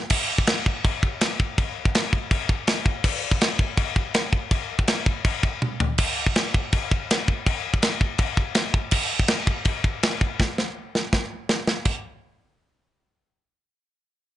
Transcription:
0.10 kick, crash, china
0.38 kick
0.47 snare, china
0.66 kick
0.84 kick, china
1.03 kick
1.21 snare, china
1.40 kick
1.58 kick, china
1.85 kick
1.95 snare, china
2.13 kick
2.31 kick, china
2.49 kick
2.67 snare, china
2.86 kick
3.04 kick, china, crash
3.31 kick
3.41 snare, china
3.59 kick
3.77 kick, china
3.96 kick
4.14 snare, china
4.33 kick
4.51 kick, china
4.79 kick
4.87 snare, china
5.06 kick
5.25 kick, china
5.43 kick
5.62 high tom
5.80 floor tom
5.98 kick, crash, china
6.26 kick
6.35 snare, china
6.54 kick
6.72 kick, china
6.91 kick
7.10 snare, china
7.28 kick
7.46 kick, china
7.74 kick
7.82 snare, china
8.01 kick
8.18 kick, china
8.37 kick
8.55 snare, china
8.74 kick
8.91 kick, crash, china
9.19 kick
9.28 snare, china
9.47 kick
9.65 kick, china
9.84 kick
10.03 snare, china
10.21 kick
10.40 kick, snare
10.58 snare
10.95 snare
11.13 kick, snare
11.49 snare
11.67 snare
11.85 kick, crash

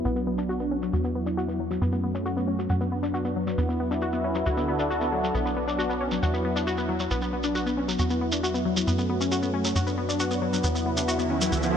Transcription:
Already playing: F#3 B3
0.05 B1 B3 D4, shekere
0.16 B3, shekere
0.27 B3
0.38 D4, shekere
0.49 F#4, shekere
0.60 B3, shekere
0.71 C#4
0.82 F#3, shekere
0.93 E2 E4 F#4, shekere
1.04 B3, shekere
1.15 B3
1.26 D4, shekere
1.37 F#4, shekere
1.49 B3, shekere
1.60 F#3
1.71 F#3, shekere
1.82 F#2 A3 B3 C#4, shekere
1.92 B3, shekere
2.04 B3
2.15 C#4, shekere
2.26 F#4, shekere
2.37 B3, shekere
2.48 C#4
2.59 F#3, shekere
2.69 F#2 B3 D4 F#4, shekere
2.81 B3, shekere
2.92 B3
3.03 D4, shekere
3.14 F#4, shekere
3.25 B3, shekere
3.36 F#3
3.47 F#3, shekere
3.58 E2 B3 E4, shekere
3.69 B3, shekere
3.80 B3
3.91 D4, shekere
4.01 F#4, shekere
4.12 B3, shekere
4.24 C#4
4.35 F#3, shekere
4.46 D2 D3 D4 F#4 A4, shekere
4.57 B3, shekere
4.68 B3
4.79 D4, shekere
4.90 F#4, shekere
5.01 B3, shekere
5.12 F#3
5.24 F#3, shekere
5.34 B1 F#3 B3 D4, shekere
5.46 B3, shekere
5.57 B3
5.68 D4, shekere
5.79 F#4, shekere
5.90 B3, shekere
6.01 C#4
6.11 F#3, shekere
6.23 E2 E4 F#4, shekere
6.34 B3, shekere
6.45 B3
6.56 D4, shekere
6.67 F#4, shekere
6.78 B3, shekere
6.89 F#3
6.99 F#3, shekere
7.11 B1 B3 D4, shekere
7.22 B3, shekere
7.33 B3
7.43 D4, shekere
7.55 F#4, shekere
7.66 B3, shekere
7.77 C#4
7.88 F#3, shekere
7.99 E2 E4 F#4, shekere
8.10 B3, shekere
8.21 B3
8.32 D4, shekere
8.43 F#4, shekere
8.54 B3, shekere
8.65 F#3
8.76 F#3, shekere
8.87 F#2 A3 B3 C#4, shekere
8.98 B3, shekere
9.10 B3
9.21 C#4, shekere
9.32 F#4, shekere
9.43 B3, shekere
9.54 C#4
9.65 F#3, shekere
9.76 F#2 B3 D4 F#4, shekere
9.87 B3, shekere
9.98 B3
10.09 D4, shekere
10.20 F#4, shekere
10.31 B3, shekere
10.42 F#3
10.53 F#3, shekere
10.64 E2 B3 E4, riser, shekere
10.75 B3, shekere
10.86 B3
10.97 D4, shekere
11.08 F#4, shekere
11.19 B3, shekere
11.30 C#4
11.41 F#3, shekere
11.52 D2 D3 D4 F#4 A4, shekere
11.63 B3, shekere

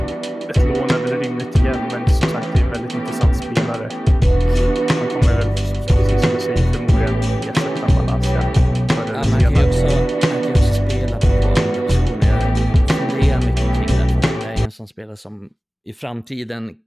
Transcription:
Already playing: E3 G3 B3 D4 F#4 D5
0.08 closed hi-hat
0.23 closed hi-hat
0.41 closed hi-hat
0.54 E3 G3 B3 D4 F#4 B4, kick, closed hi-hat
0.75 closed hi-hat
0.89 B4, cross-stick, snare, closed hi-hat
1.07 closed hi-hat
1.24 closed hi-hat
1.40 closed hi-hat
1.53 E3 A3 B3 C#4 G4, kick, closed hi-hat
1.74 closed hi-hat
1.90 closed hi-hat
2.07 kick, closed hi-hat
2.20 E3 A3 B3 C#4 G4, cross-stick, snare, closed hi-hat
2.42 snare, closed hi-hat
2.55 kick, closed hi-hat
2.75 closed hi-hat
2.86 E3 A3 B3 C#4 G4, closed hi-hat
3.08 closed hi-hat
3.21 kick, closed hi-hat
3.42 closed hi-hat
3.54 E3 A3 B3 C#4 G4, cross-stick, snare, closed hi-hat
3.74 closed hi-hat
3.88 E3 A3 B3 C#4 G4, closed hi-hat
4.07 kick, closed hi-hat
4.20 E1 E3 G3 B3 D4 F#4 B4, kick, closed hi-hat, sleigh bells
4.41 closed hi-hat
4.55 closed hi-hat, sleigh bells
4.76 closed hi-hat
4.88 cross-stick, snare, closed hi-hat, sleigh bells
5.10 closed hi-hat
5.21 G1 D5, kick, closed hi-hat, sleigh bells
5.41 closed hi-hat
5.56 closed hi-hat, sleigh bells
5.75 closed hi-hat
5.87 G1 E3 G3 B3 D4 F#4 B4, kick, closed hi-hat, sleigh bells
6.09 closed hi-hat
6.22 B4, cross-stick, snare, closed hi-hat, sleigh bells
6.41 closed hi-hat
6.56 E1, closed hi-hat, sleigh bells
6.73 closed hi-hat
6.86 A1 E3 A3 B3 C#4 G4, kick, closed hi-hat, sleigh bells
7.07 closed hi-hat
7.22 closed hi-hat, sleigh bells
7.42 closed hi-hat
7.53 E3 A3 B3 C#4 G4, snare, closed hi-hat, sleigh bells
7.57 cross-stick
7.76 snare, closed hi-hat
7.88 B1, kick, closed hi-hat, sleigh bells
8.08 closed hi-hat
8.20 E3 A3 B3 C#4 G4, closed hi-hat, sleigh bells
8.41 closed hi-hat
8.54 B1, kick, closed hi-hat, sleigh bells
8.75 closed hi-hat
8.88 E3 A3 B3 C#4 G4, cross-stick, snare, closed hi-hat, sleigh bells
9.07 closed hi-hat
9.21 A1 E3 A3 B3 C#4 G4, closed hi-hat, sleigh bells
9.40 kick, closed hi-hat
9.54 E1 E3 G3 B3 D4 F#4 B4, kick, closed hi-hat, sleigh bells
9.74 closed hi-hat
9.88 closed hi-hat, sleigh bells
10.09 closed hi-hat
10.21 cross-stick, snare, closed hi-hat, sleigh bells
10.43 closed hi-hat
10.55 G1 D5, kick, closed hi-hat, sleigh bells
10.75 closed hi-hat
10.89 closed hi-hat, sleigh bells
11.08 closed hi-hat
11.21 G1 E3 G3 B3 D4 F#4 B4, kick, closed hi-hat, sleigh bells
11.42 closed hi-hat
11.55 B4, cross-stick, snare, closed hi-hat, sleigh bells
11.74 closed hi-hat
11.89 E1, closed hi-hat, sleigh bells
12.07 closed hi-hat
12.20 A1 E3 A3 B3 C#4 G4, kick, closed hi-hat, sleigh bells
12.41 closed hi-hat
12.55 closed hi-hat, sleigh bells
12.74 kick, closed hi-hat
12.87 E3 A3 B3 C#4 G4, cross-stick, snare, closed hi-hat, sleigh bells
13.09 snare, closed hi-hat
13.22 B1, kick, closed hi-hat, sleigh bells
13.42 closed hi-hat
13.53 E3 A3 B3 C#4 G4, closed hi-hat, sleigh bells
13.75 closed hi-hat
13.88 B1, closed hi-hat, sleigh bells
14.09 closed hi-hat
14.21 E3 A3 B3 C#4 G4, cross-stick, snare, closed hi-hat, sleigh bells
14.41 closed hi-hat
14.54 A1 E3 A3 B3 C#4 G4, closed hi-hat, sleigh bells

